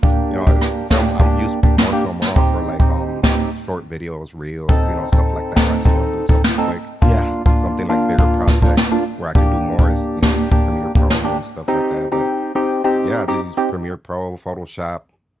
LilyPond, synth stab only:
\new Staff \with { instrumentName = "Synth stab" } { \time 4/4 \key g \minor \tempo 4 = 103 <bes d' g'>8. <bes d' g'>8. <bes d' g'>8 <bes d' g'>8. <bes d' g'>16 r16 <bes d' g'>16 r8 | <c' ees' g'>8. <c' ees' g'>8. <c' ees' g'>8 r2 | <c' ees' a'>8. <c' ees' a'>8. <c' ees' a'>8 <c' ees' a'>8. <c' ees' a'>16 r16 <c' ees' a'>16 r8 | <bes d' f'>8. <bes d' f'>8. <bes d' f'>8 <bes d' f'>8. <bes d' f'>16 r16 <bes d' f'>16 r8 |
<bes d' g'>8. <bes d' g'>8. <bes d' g'>8 <bes d' g'>8. <bes d' g'>16 r16 <bes d' g'>16 r8 | <c' ees' g'>8. <c' ees' g'>8. <c' ees' g'>8 <c' ees' g'>8. <c' ees' g'>16 r16 <c' ees' g'>16 r8 | }